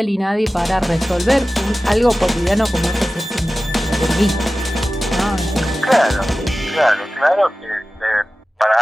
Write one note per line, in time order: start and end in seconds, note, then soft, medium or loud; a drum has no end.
0.46 0.91 E1 loud
0.46 6.30 A6 medium
0.46 kick loud
0.46 closed hi-hat medium
0.46 tambourine medium
0.57 snare soft
0.57 closed hi-hat soft
0.65 snare soft
0.65 closed hi-hat medium
0.65 tambourine medium
0.83 snare loud
0.83 open hi-hat medium
0.83 tambourine medium
0.93 1.37 B1 loud
0.93 snare soft
0.93 closed hi-hat soft
1.01 snare loud
1.01 closed hi-hat medium
1.01 tambourine medium
1.11 snare soft
1.20 closed hi-hat medium
1.20 tambourine medium
1.29 snare loud
1.29 snare soft
1.29 closed hi-hat medium
1.38 1.91 B1 medium
1.38 snare soft
1.38 tambourine medium
1.48 closed hi-hat medium
1.56 snare loud
1.56 closed hi-hat medium
1.56 tambourine medium
1.65 snare soft
1.74 snare soft
1.74 closed hi-hat medium
1.74 tambourine medium
1.84 snare soft
1.92 2.37 E1 loud
1.92 kick loud
1.92 closed hi-hat medium
1.92 tambourine medium
2.02 closed hi-hat soft
2.10 snare soft
2.10 closed hi-hat medium
2.10 tambourine medium
2.20 snare medium
2.29 snare loud
2.29 closed hi-hat medium
2.29 tambourine medium
2.39 3.03 B1 loud
2.39 closed hi-hat soft
2.47 kick medium
2.47 snare medium
2.47 closed hi-hat medium
2.47 open hi-hat medium
2.57 closed hi-hat soft
2.65 closed hi-hat medium
2.65 tambourine medium
2.74 snare soft
2.83 snare medium
2.83 closed hi-hat medium
2.83 tambourine medium
2.94 snare medium
3.01 3.10 G1 medium
3.01 snare loud
3.01 closed hi-hat medium
3.01 tambourine medium
3.12 snare soft
3.19 closed hi-hat medium
3.19 tambourine medium
3.30 snare soft
3.38 3.83 E1 loud
3.38 3.64 G3 medium
3.38 3.64 B3 medium
3.38 3.64 D4 medium
3.38 3.64 E4 medium
3.38 3.64 G4 loud
3.38 kick loud
3.38 closed hi-hat medium
3.38 tambourine medium
3.48 snare medium
3.48 closed hi-hat soft
3.56 snare soft
3.56 closed hi-hat medium
3.56 tambourine medium
3.66 4.82 G3 medium
3.66 4.82 B3 medium
3.66 4.82 D4 medium
3.66 4.82 E4 medium
3.66 4.82 G4 medium
3.74 snare loud
3.74 open hi-hat medium
3.74 tambourine medium
3.84 4.28 B1 loud
3.84 snare soft
3.84 closed hi-hat soft
3.92 snare loud
3.92 open hi-hat medium
3.92 tambourine medium
4.02 snare loud
4.02 open hi-hat medium
4.09 snare loud
4.09 open hi-hat medium
4.09 tambourine medium
4.21 snare soft
4.29 4.82 B1 medium
4.29 closed hi-hat medium
4.29 tambourine medium
4.39 snare soft
4.46 snare loud
4.46 closed hi-hat medium
4.46 tambourine medium
4.57 snare medium
4.65 snare soft
4.65 closed hi-hat medium
4.65 tambourine medium
4.75 snare soft
4.83 5.28 E1 loud
4.83 5.09 G3 medium
4.83 5.09 B3 medium
4.83 5.09 D4 medium
4.83 5.09 E4 medium
4.83 5.09 G4 loud
4.83 kick loud
4.83 closed hi-hat medium
4.83 tambourine medium
4.93 closed hi-hat soft
5.01 snare soft
5.01 closed hi-hat medium
5.01 tambourine medium
5.11 6.27 G3 medium
5.11 6.27 B3 medium
5.11 6.27 D4 medium
5.11 6.27 E4 medium
5.11 6.27 G4 medium
5.11 snare medium
5.19 snare loud
5.19 closed hi-hat medium
5.19 tambourine medium
5.30 5.73 B1 loud
5.30 closed hi-hat soft
5.38 open hi-hat medium
5.48 closed hi-hat soft
5.56 snare loud
5.56 open hi-hat medium
5.56 tambourine medium
5.66 snare soft
5.74 tambourine medium
5.92 snare loud
5.92 closed hi-hat medium
5.92 tambourine medium
6.02 snare soft
6.02 snare medium
6.10 6.27 G1 medium
6.10 kick loud
6.10 closed hi-hat medium
6.10 tambourine medium
6.21 snare medium
6.29 6.39 E1 loud
6.29 6.43 G3 medium
6.29 6.43 B3 medium
6.29 6.43 D4 medium
6.29 6.43 E4 medium
6.29 6.43 G4 loud
6.29 kick loud
6.29 snare medium
6.47 6.64 E1 medium
6.47 kick loud
6.47 crash medium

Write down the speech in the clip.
el INADI para resolver un, algo cotidiano como es hacerse un, el DNI. ¿no? Que, claro, claro, claro que para